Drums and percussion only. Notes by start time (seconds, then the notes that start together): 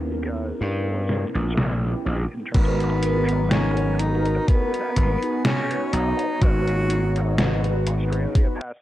1.09 snare
1.57 snare
2.54 kick, closed hi-hat, crash
2.80 closed hi-hat
3.03 closed hi-hat
3.29 closed hi-hat
3.51 snare, closed hi-hat
3.77 closed hi-hat
3.99 closed hi-hat
4.25 closed hi-hat
4.48 kick, closed hi-hat
4.74 closed hi-hat
4.96 kick, closed hi-hat
5.22 closed hi-hat
5.45 snare, closed hi-hat
5.71 closed hi-hat
5.93 closed hi-hat
6.19 closed hi-hat
6.42 kick, closed hi-hat
6.68 closed hi-hat
6.90 closed hi-hat
7.16 closed hi-hat
7.38 snare, closed hi-hat
7.64 closed hi-hat
7.87 closed hi-hat
8.13 closed hi-hat
8.35 kick, closed hi-hat